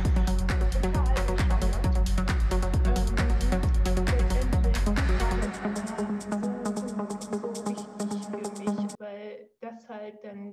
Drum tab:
HH |xxoxxxoxxxoxxxox|xxoxxxoxxxoxxxox|xxoxxxoxxxoxxxox|----------------|
SH |----------------|----------------|----------------|xx-xxx-xxx-xxx-x|
CP |----x-----x-x---|----x-------x---|----x-----x-x---|----------------|
BD |o---o---o---o---|o---o---o---o---|o---o---o---o---|----------------|

HH |----------------|
SH |xx-xxx-xxx-xxx-x|
CP |----------------|
BD |----------------|